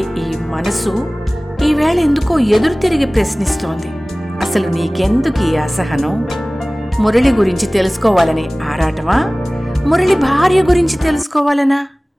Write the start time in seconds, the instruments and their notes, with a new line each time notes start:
Already playing: fingered electric bass G1, grand piano G2 A#3 F4 G4 A4, tonewheel organ A#3 F4 A4
0.02 tonewheel organ G4, closed hi-hat
0.27 tonewheel organ A#4
0.32 fingered electric bass A#1, tonewheel organ A4, closed hi-hat
0.57 tonewheel organ B4
0.64 fingered electric bass A#1, grand piano A3 F4 G4 A4, tonewheel organ F4 A4 C5, cross-stick, closed hi-hat
0.70 grand piano A#3
0.96 closed hi-hat
1.27 fingered electric bass G1, tonewheel organ A#4, kick, closed hi-hat
1.57 fingered electric bass F1, tonewheel organ G3 A#3 C4 D#4 A4, grand piano C4 D#4 F4 A#4, kick, closed hi-hat
1.91 closed hi-hat
2.21 fingered electric bass G1, kick, closed hi-hat
2.51 fingered electric bass F1, tonewheel organ G3 A3 D#4, grand piano A3 D#4 F4 F#4, cross-stick, closed hi-hat
2.62 grand piano G4
2.84 grand piano F5, cross-stick, closed hi-hat
3.15 fingered electric bass D2, grand piano A5, kick, closed hi-hat
3.46 fingered electric bass D#2, grand piano D#3 D4 D#4 F4 G4, tonewheel organ F3 G3 D5, kick, closed hi-hat
3.77 tonewheel organ G4, closed hi-hat
4.09 fingered electric bass F2, tonewheel organ A4, closed hi-hat
4.39 fingered electric bass F2, grand piano D4 D#4 F4, tonewheel organ F4 G4 C5, cross-stick, closed hi-hat
4.43 grand piano G4
4.73 closed hi-hat
5.03 fingered electric bass A1, tonewheel organ F3 G3 D4 A#4, kick, closed hi-hat
5.33 fingered electric bass A#1, grand piano A#2 A#3 C4 D4, tonewheel organ D3 A#3 C4 D4 A4, kick, closed hi-hat
5.37 grand piano A4
5.68 closed hi-hat
5.98 fingered electric bass D2, closed hi-hat
6.28 fingered electric bass D2, grand piano A#3 C4 D4 A4, cross-stick, closed hi-hat
6.60 grand piano F5, closed hi-hat
6.92 fingered electric bass G1, grand piano A#5, kick, closed hi-hat
7.22 fingered electric bass F1, tonewheel organ D#3 G3 A#3, grand piano A#3 C4 D#4 F4, kick, closed hi-hat
7.48 tonewheel organ F#4
7.55 tonewheel organ G4, closed hi-hat
7.81 tonewheel organ G#4
7.86 fingered electric bass A#1, tonewheel organ A4, closed hi-hat
8.17 fingered electric bass A#1, grand piano A#3 C4 D#4 G4, tonewheel organ D#4 C5, cross-stick, closed hi-hat
8.49 tonewheel organ D#3 G3 A#3, closed hi-hat
8.81 fingered electric bass A1, tonewheel organ A#4, kick, closed hi-hat
9.11 fingered electric bass A#1, grand piano A#2 A#3 C4 D4, tonewheel organ D3 A#3 C4 F4 A4 D5, kick, closed hi-hat
9.15 grand piano A4
9.45 closed hi-hat
9.75 fingered electric bass D2, kick, closed hi-hat
10.05 fingered electric bass D2, grand piano A#3 C4 D4 A4, cross-stick, closed hi-hat
10.39 closed hi-hat
10.69 fingered electric bass D2, kick, closed hi-hat
10.99 fingered electric bass D#2, grand piano D#3 D4 D#4 F4, french horn section D#3 G3 F4, tonewheel organ F3 G3 F4 A#4 D5 G5, kick, closed hi-hat
11.03 grand piano G4